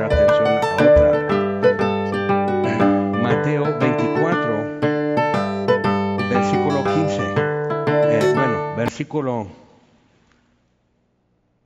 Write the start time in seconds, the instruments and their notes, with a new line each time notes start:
Already playing: kora D3 E4 D5, steel-string acoustic guitar E5
0.10 kora B4, steel-string acoustic guitar D5, calabash thump
0.28 kora D4, calabash click
0.45 steel-string acoustic guitar F#5
0.62 kora A4, steel-string acoustic guitar A5, calabash click
0.71 calabash click
0.79 kora D3, steel-string acoustic guitar D4 D5, calabash click
0.96 kora B4, calabash thump
1.13 kora A4, steel-string acoustic guitar A4, calabash click
1.21 calabash click
1.29 kora G2 E5, steel-string acoustic guitar G4
1.63 kora A4, steel-string acoustic guitar B4
1.79 kora G2, steel-string acoustic guitar A4
2.12 steel-string acoustic guitar G4, kora D5
2.29 kora G3
2.48 steel-string acoustic guitar F#4
2.64 steel-string acoustic guitar E4
2.80 kora G2, steel-string acoustic guitar D4
3.13 kora D5
3.30 kora D3 B4
3.65 kora E4
3.80 kora D3, steel-string acoustic guitar D4
3.98 steel-string acoustic guitar E4
4.15 steel-string acoustic guitar F#4, kora A4
4.32 steel-string acoustic guitar D4, kora D4
4.82 kora D3, steel-string acoustic guitar D4
5.17 kora A4, steel-string acoustic guitar A4
5.34 kora G2 E5, steel-string acoustic guitar G4
5.68 kora A4, steel-string acoustic guitar B4
5.84 kora G2, steel-string acoustic guitar A4
6.18 steel-string acoustic guitar G4, kora D5
6.35 kora G3
6.53 steel-string acoustic guitar F#4
6.70 steel-string acoustic guitar E4
6.85 kora G2, steel-string acoustic guitar D4
7.19 kora D5
7.36 kora D3 B4
7.70 kora E4
7.87 kora D3, steel-string acoustic guitar D4
8.02 steel-string acoustic guitar E4
8.21 steel-string acoustic guitar F#4, kora A4
8.34 kora D4, steel-string acoustic guitar A4